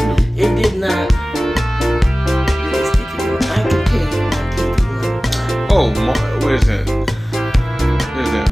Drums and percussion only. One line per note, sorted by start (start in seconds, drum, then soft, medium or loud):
0.18 kick loud
0.18 closed hi-hat medium
0.43 closed hi-hat loud
0.64 cross-stick loud
0.64 closed hi-hat medium
0.90 closed hi-hat medium
1.10 kick loud
1.10 closed hi-hat medium
1.35 closed hi-hat medium
1.57 cross-stick loud
1.57 closed hi-hat medium
1.81 closed hi-hat medium
2.02 kick loud
2.02 closed hi-hat medium
2.27 closed hi-hat medium
2.48 cross-stick loud
2.48 closed hi-hat medium
2.74 closed hi-hat medium
2.94 kick loud
2.94 closed hi-hat medium
3.19 closed hi-hat medium
3.41 snare medium
3.56 mid tom medium
3.71 floor tom loud
3.86 kick loud
3.86 closed hi-hat medium
4.11 closed hi-hat medium
4.32 cross-stick loud
4.32 closed hi-hat medium
4.58 closed hi-hat medium
4.78 kick loud
4.78 closed hi-hat medium
5.03 closed hi-hat medium
5.24 cross-stick loud
5.24 closed hi-hat medium
5.49 closed hi-hat medium
5.70 kick loud
5.70 closed hi-hat medium
5.95 closed hi-hat medium
6.15 cross-stick loud
6.15 closed hi-hat medium
6.41 closed hi-hat medium
6.62 kick loud
6.62 closed hi-hat medium
6.87 closed hi-hat medium
7.08 cross-stick loud
7.08 closed hi-hat medium
7.33 closed hi-hat medium
7.54 kick loud
7.54 closed hi-hat medium
7.79 closed hi-hat medium
8.00 cross-stick loud
8.00 closed hi-hat medium
8.26 closed hi-hat medium
8.46 kick loud
8.46 closed hi-hat medium